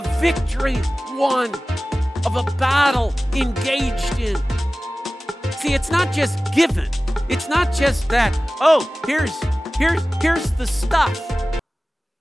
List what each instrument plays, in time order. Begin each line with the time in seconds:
Already playing: violin section C4 D#4 G4 A4, vibraphone F5
0.04 sub bass C2, synth stab D#4 F4 A4, kick, closed hi-hat, shekere
0.12 shekere
0.28 synth stab D#4 F4 A4, shekere
0.36 sub bass F1, kick, open hi-hat, high bongo, shekere
0.51 closed hi-hat, shekere
0.60 cross-stick, shekere
0.75 synth stab D#4 F4 A4, kick, closed hi-hat, shekere
0.83 sub bass A1, vibraphone A5, finger snap, open hi-hat, shekere
0.98 vibraphone C6, closed hi-hat, shekere
1.06 shekere
1.21 vibraphone C6, shekere
1.30 open hi-hat, high bongo, shekere
1.45 closed hi-hat, shekere
1.54 cross-stick, shekere
1.68 sub bass F2, synth stab D#4 F4 A4, shekere
1.77 vibraphone A5, open hi-hat, shekere
1.92 sub bass C2, synth stab D#4 F4 A4, vibraphone A5, kick, closed hi-hat, shekere
2.01 shekere
2.15 sub bass F2, high bongo, shekere
2.23 vibraphone A5, open hi-hat, shekere
2.39 closed hi-hat, shekere
2.47 cross-stick, shekere
2.62 vibraphone G5, closed hi-hat, shekere
2.71 vibraphone G5, cross-stick, open hi-hat, shekere
2.86 synth stab D#4 F4 A4, finger snap, closed hi-hat, shekere
2.94 sub bass G1, violin section A#3 F4 A4, kick, shekere
3.09 shekere
3.18 open hi-hat, shekere
3.32 closed hi-hat, high bongo, shekere
3.41 cross-stick, shekere
3.56 sub bass G2, synth stab F4 A4 A#4 C5, shekere
3.65 vibraphone F5, open hi-hat, shekere
3.79 sub bass D1, synth stab F4 A4 A#4 C5, kick, closed hi-hat, shekere
3.88 shekere
4.03 synth stab F4 A4 A#4 C5, shekere
4.11 sub bass G1, kick, open hi-hat, high bongo, shekere
4.26 closed hi-hat, shekere
4.35 cross-stick, shekere
4.50 synth stab F4 A4 A#4 C5, kick, closed hi-hat, shekere
4.58 sub bass C2, vibraphone A#5, finger snap, open hi-hat, shekere
4.73 vibraphone C6, closed hi-hat, shekere
4.82 vibraphone A#5, shekere
4.97 vibraphone A#5, shekere
5.05 open hi-hat, high bongo, shekere
5.20 closed hi-hat, shekere
5.29 cross-stick, shekere
5.43 sub bass G2, synth stab F4 A4 A#4 C5, shekere
5.52 vibraphone G5, open hi-hat, shekere
5.67 sub bass D1, synth stab F4 A4 A#4 C5, vibraphone G5, kick, closed hi-hat, shekere
5.75 shekere
5.90 sub bass G2, high bongo, shekere
5.99 synth stab F4 A4 A#4 C5, vibraphone G5, open hi-hat, shekere
6.14 closed hi-hat, shekere
6.22 cross-stick, shekere
6.37 closed hi-hat, shekere
6.46 cross-stick, open hi-hat, shekere
6.61 finger snap, closed hi-hat, shekere
6.69 sub bass F1, violin section A3 C4 D#4 G4, kick, shekere
6.84 shekere
6.93 open hi-hat, shekere
7.08 closed hi-hat, high bongo, shekere
7.16 cross-stick, shekere
7.31 sub bass F2, synth stab D#4 F4 A4, shekere
7.40 vibraphone F5, open hi-hat, shekere
7.54 sub bass C2, synth stab D#4 F4 A4, kick, closed hi-hat, shekere
7.63 shekere
7.78 synth stab D#4 F4 A4, shekere
7.86 sub bass F1, kick, open hi-hat, high bongo, shekere
8.01 closed hi-hat, shekere
8.10 cross-stick, shekere
8.25 synth stab D#4 F4 A4, kick, closed hi-hat, shekere
8.33 sub bass A1, vibraphone A5, finger snap, open hi-hat, shekere
8.48 vibraphone C6, closed hi-hat, shekere
8.57 shekere
8.72 vibraphone C6, shekere
8.80 open hi-hat, high bongo, shekere
8.95 closed hi-hat, shekere
9.04 cross-stick, shekere
9.18 sub bass F2, synth stab D#4 F4 A4, closed hi-hat, shekere
9.27 vibraphone A5, open hi-hat, shekere
9.42 sub bass C2, synth stab D#4 F4 A4, vibraphone A5, finger snap, kick, closed hi-hat, shekere
9.51 shekere
9.65 high bongo, shekere
9.73 sub bass A1, vibraphone A5, open hi-hat, shekere
9.89 sub bass F2, closed hi-hat, shekere
9.97 cross-stick, shekere
10.12 vibraphone G5, cross-stick, closed hi-hat, shekere
10.21 sub bass C2, vibraphone G5, cross-stick, open hi-hat, shekere
10.36 synth stab D#4 F4 A4, cross-stick, closed hi-hat, shekere
10.43 sub bass G1, violin section A#3 F4 A4, kick, shekere
10.60 shekere
10.67 open hi-hat, shekere
10.83 closed hi-hat, high bongo, shekere
10.91 cross-stick, shekere
11.06 sub bass G2, synth stab F4 A4 A#4 C5, shekere
11.15 vibraphone F5, open hi-hat, shekere
11.29 sub bass D1, synth stab F4 A4 A#4 C5, kick, closed hi-hat, shekere
11.38 shekere
11.53 synth stab F4 A4 A#4 C5, shekere